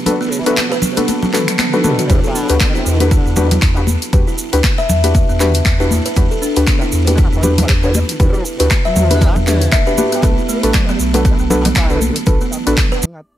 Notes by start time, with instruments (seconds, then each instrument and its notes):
0.06 synth stab D4 F#4 A4 B4, closed hi-hat, high conga, low conga, cabasa
0.21 kalimba B3, cabasa
0.32 cabasa
0.46 kalimba B3, synth stab D4 F#4 A4 B4, closed hi-hat, cabasa
0.57 finger snap, clap, closed hi-hat, high conga, cabasa
0.72 kalimba B4, cabasa
0.82 low conga, cabasa
0.97 kalimba B3, synth stab D4 F#4 A4 B4, closed hi-hat, high conga, cabasa
1.08 closed hi-hat, high tom, high conga, cabasa
1.22 kalimba F#3, high tom, low conga, cabasa
1.33 synth stab D4 F#4 A4 B4, clap, mid tom, cabasa
1.48 finger snap, closed hi-hat, mid tom, cabasa
1.59 kalimba B3, finger snap, clap, closed hi-hat, mid tom, high conga, cabasa
1.73 kalimba B3, synth stab D4 F#4 A4 B4, mid tom, cabasa
1.84 synth stab D4 F#4 A4 B4, mid tom, high conga, cabasa
1.99 kalimba F#4, closed hi-hat, mid tom, cabasa
2.10 analog synth bass E2, synth stab D4 F#4 G4 B4, kalimba E4, kick, closed hi-hat, high conga, low conga, cabasa
2.24 kalimba A4, cabasa
2.35 kalimba D4, cabasa
2.49 analog synth bass D2, synth stab D4 F#4 G4 B4, closed hi-hat, cabasa
2.60 kalimba B3, finger snap, kick, clap, closed hi-hat, high conga, cabasa
2.75 kalimba E4, cabasa
2.86 analog synth bass E2, cabasa
3.00 synth stab D4 F#4 G4 B4, kalimba E4, closed hi-hat, high conga, cabasa
3.11 kalimba E4, kick, closed hi-hat, cabasa
3.26 analog synth bass E2, kalimba E4, cabasa
3.36 synth stab D4 F#4 G4 B4, high conga, low conga, cabasa
3.51 kalimba E4, closed hi-hat, mid tom, low conga, cabasa
3.62 analog synth bass E2, finger snap, kick, clap, closed hi-hat, cabasa
3.76 synth stab D4 F#4 G4 B4, cabasa
3.87 high conga, cabasa
4.02 closed hi-hat, cabasa
4.13 analog synth bass E2, synth stab D4 F#4 G4 B4, kick, closed hi-hat, high conga, low conga, cabasa
4.27 kalimba E4, cabasa
4.38 cabasa
4.53 analog synth bass D2, synth stab D4 F#4 G4 B4, kalimba E4, closed hi-hat, cabasa
4.64 finger snap, kick, clap, closed hi-hat, high conga, cabasa
4.78 kalimba E5, cabasa
4.89 analog synth bass E2, low conga, cabasa
5.04 synth stab D4 F#4 G4 B4, kalimba E4, closed hi-hat, high conga, cabasa
5.15 kick, closed hi-hat, high conga, cabasa
5.29 analog synth bass E2, kalimba B3, cabasa
5.40 synth stab D4 F#4 G4 B4, clap, mid tom, cabasa
5.54 closed hi-hat, cabasa
5.65 analog synth bass E2, finger snap, kick, clap, closed hi-hat, high conga, cabasa
5.80 synth stab D4 F#4 G4 B4, kalimba E4, cabasa
5.91 high conga, cabasa
6.06 kalimba B4, closed hi-hat, cabasa
6.16 analog synth bass E2, synth stab D4 F#4 G4 B4, kalimba E4, kick, closed hi-hat, high conga, low conga, cabasa
6.31 kalimba A4, cabasa
6.42 kalimba D4, cabasa
6.56 analog synth bass D2, synth stab D4 F#4 G4 B4, closed hi-hat, cabasa
6.67 kalimba B3, finger snap, kick, clap, closed hi-hat, high conga, cabasa
6.81 kalimba E4, cabasa
6.92 analog synth bass E2, cabasa
7.07 synth stab D4 F#4 G4 B4, kalimba E4, closed hi-hat, high conga, cabasa
7.18 kalimba E4, kick, closed hi-hat, cabasa
7.33 analog synth bass E2, kalimba E4, cabasa
7.43 synth stab D4 F#4 G4 B4, high conga, low conga, cabasa
7.58 kalimba E4, closed hi-hat, mid tom, low conga, cabasa
7.69 analog synth bass E2, finger snap, kick, clap, closed hi-hat, cabasa
7.83 synth stab D4 F#4 G4 B4, cabasa
7.94 high conga, cabasa
8.09 closed hi-hat, cabasa
8.20 analog synth bass E2, synth stab D4 F#4 G4 B4, kick, closed hi-hat, high conga, low conga, cabasa
8.34 kalimba E4, cabasa
8.45 cabasa
8.60 analog synth bass D2, synth stab D4 F#4 G4 B4, kalimba E4, closed hi-hat, cabasa
8.70 finger snap, kick, clap, closed hi-hat, high conga, cabasa
8.85 kalimba E5, cabasa
8.96 analog synth bass E2, mid tom, low conga, cabasa
9.11 synth stab D4 F#4 G4 B4, kalimba E4, closed hi-hat, high conga, cabasa
9.21 kick, closed hi-hat, high conga, cabasa
9.36 analog synth bass E2, kalimba B3, low conga, cabasa
9.47 synth stab D4 F#4 G4 B4, clap, mid tom, cabasa
9.61 closed hi-hat, cabasa
9.72 analog synth bass E1, kalimba E5, finger snap, kick, clap, closed hi-hat, high conga, cabasa
9.87 synth stab D4 F#4 G4 B4, kalimba B4, cabasa
9.98 synth stab D4 F#4 G4 B4, kalimba G4, high conga, cabasa
10.12 kalimba B3, closed hi-hat, cabasa
10.22 analog synth bass B1, kalimba B3, synth stab D4 F#4 A4 B4, kick, closed hi-hat, high conga, low conga, cabasa
10.38 kalimba E4, cabasa
10.49 kalimba A3, cabasa
10.63 analog synth bass A1, synth stab D4 F#4 A4 B4, closed hi-hat, cabasa
10.73 kalimba F#3, finger snap, kick, clap, closed hi-hat, high conga, cabasa
10.89 kalimba B3, cabasa
10.99 analog synth bass B1, cabasa
11.14 kalimba B3, synth stab D4 F#4 A4 B4, closed hi-hat, high conga, cabasa
11.25 kalimba B3, kick, closed hi-hat, cabasa
11.39 analog synth bass B1, kalimba B3, cabasa
11.50 synth stab D4 F#4 A4 B4, high conga, low conga, cabasa
11.65 kalimba B3, closed hi-hat, mid tom, low conga, cabasa
11.75 analog synth bass B1, finger snap, kick, clap, closed hi-hat, cabasa
11.90 synth stab D4 F#4 A4 B4, cabasa
12.01 high conga, cabasa
12.16 closed hi-hat, cabasa
12.26 analog synth bass B1, synth stab D4 F#4 A4 B4, kick, closed hi-hat, high conga, low conga, cabasa
12.41 kalimba B3, cabasa
12.52 cabasa
12.67 analog synth bass A1, kalimba B3, synth stab D4 F#4 A4 B4, closed hi-hat, cabasa
12.77 finger snap, kick, clap, closed hi-hat, high conga, cabasa
12.92 kalimba B4, cabasa
13.02 cabasa